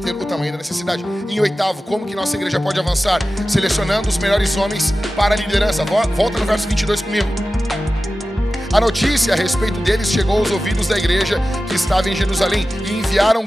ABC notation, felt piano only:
X:1
M:4/4
L:1/16
Q:1/4=90
K:Fm
V:1 name="Felt piano" clef=bass
B, =D =D, z F, F, G, B, D, z2 B, G, D D D, | E, z2 G, A, B, E, z F, F, G, A, E, z2 G, | A, B, E, z F, F, G, A, E, z2 G, A, B, E, z | G, G, B, C F, z2 B, C F F, z G, G, B, C |
F, z2 B, C F F, z G, G, G C G, z G C |]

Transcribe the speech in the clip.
ter o tamanho da necessidade. Em oitavo, como que nossa igreja pode avançar? Selecionando os melhores homens para a liderança. Volta no verso 22 comigo. A notícia a respeito deles chegou aos ouvidos da igreja que estava em Jerusalém. E enviaram